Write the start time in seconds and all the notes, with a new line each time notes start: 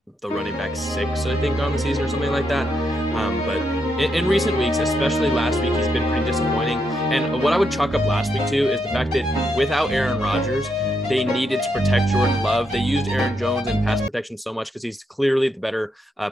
0.29 D#2 D#4 A#4 C5
0.54 C#4
0.78 C4 G#4 D#5
1.02 G4
1.25 C4 G#4 D#5
1.49 C#5
1.73 A#4 C5
1.96 G#4
2.19 C#4 G4 A#4
2.43 F4
2.66 D#4 G4 A#4
2.90 G#4
3.13 F4 A#4 C#5
3.37 D#4
3.60 C#4 A#4
3.84 C4
4.07 D#2 G#4 C5
4.32 C#5
4.55 D#4 G4 D#5
4.78 G#4
5.01 A#4 D#5
5.25 A#4
5.49 F4 G#4 C5
5.73 D#4
5.96 D#4 G4 C5
6.21 F4
6.45 A#4
6.92 D#4 G4
7.16 G#4
7.40 C#4 A#4 C#5
7.90 G#1 G#2 D#5
8.14 F5
8.27 G5
8.38 G#3 C4 D#4 C5 F5
8.62 D#5
8.87 D#2 F5
9.11 G5
9.24 G#5
9.35 G#3 C4 D#4 C5 F5
9.59 D#5
9.72 G5
9.83 G#1 G#2 F5
10.07 D#5
10.20 C#5
10.32 F3 C#4 A#4 C5
10.56 C#5
10.68 D#5
10.80 G#1 G#2
11.04 F5
11.16 D#5
11.28 F3 C#4 A#4 C#5
11.51 D#5
11.64 F5
11.75 G1 G2 D#5
11.98 G5
12.11 G#5
12.22 A#3 C#4 D#4 A#4 G5
12.47 F5
12.70 G1 G2 G5
12.94 G#5
13.07 A#5
13.18 A#3 C#4 D#4 A#4 G5
13.42 D#5
13.55 G5
13.65 G#1 G#2 F5
13.90 D#5
14.02 C#5